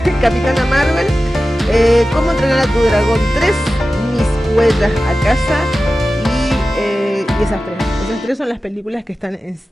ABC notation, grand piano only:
X:1
M:4/4
L:1/16
Q:1/4=116
K:Dm
V:1 name="Grand piano"
[CDFAc]2 z [CDFAc]2 z [CDFAc]3 z [CDFAd]2 z [CDFAc]2 z | [CDFBc]2 z [CDFBc]2 z [CDFBc]3 z [CDFBd]2 z [CDFBd]2 z | [CDFAc]2 z [CDFAc]2 z [CDFAc]3 z [CDFAd]2 z [CDFAc]2 z | [C,A,CEAc]2 [A,CEAc]2 z4 [A,,A,DEFA]2 z2 [A,DEFAa]2 z2 |]
V:2 name="Grand piano" clef=bass
A,,6 z8 z2 | D,6 z8 z2 | A,,6 z8 z2 | z16 |]